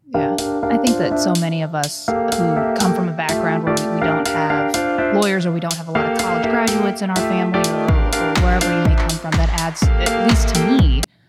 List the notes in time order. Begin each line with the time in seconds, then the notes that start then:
0.14 D4 G4 A#4 F5
0.38 D4 G4 A#4 F5, open hi-hat
0.63 D4 G4 A#4 F5
0.87 D4 F4 C5 F5, open hi-hat
1.11 D4 F4 C5 E5
1.35 open hi-hat
1.84 open hi-hat
2.08 A#3 G4 A4 F5
2.32 A#3 G4 A4 F5, open hi-hat
2.56 A#3 G4 A4 E5
2.80 A#3 G4 A4 G5, open hi-hat
3.29 A3 F4 G4 E5, open hi-hat
3.67 A3 F4 G4 D5
3.77 open hi-hat
4.01 D4 G4 A#4 F5
4.26 D4 G4 A#4 F5, open hi-hat
4.50 D4 G4 A#4 F5
4.74 D4 F4 C5 F5, open hi-hat
4.98 D4 F4 C5 E5
5.22 open hi-hat
5.71 open hi-hat
5.95 A#3 G4 A4 F5
6.19 A#3 G4 A4 F5, open hi-hat
6.43 A#3 G4 A4 E5
6.68 A#3 G4 A4 G5, open hi-hat
7.16 A3 F4 G4 E5, open hi-hat
7.54 A3 F4 G4 D5
7.64 open hi-hat
7.88 D4 G4 A#4 F5, kick
8.13 D4 G4 A#4 F5, open hi-hat
8.36 D4 A#4 F5, kick, clap
8.61 D4 F4 C5 F5, open hi-hat
8.85 C5 E5, kick
8.99 clap
9.09 open hi-hat
9.33 kick, clap
9.58 open hi-hat
9.82 A#3 G4 A4 F5, kick
10.06 A#3 G4 A4 F5, open hi-hat
10.30 A4 E5, kick, clap
10.55 A#3 G4 A4 G5, open hi-hat
10.79 kick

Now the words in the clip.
Yeah. I think that so many of us who come from a background where we, we don't have lawyers or we don't have a lot of college graduates in our family or, or wherever you may come from, that adds, at least to me,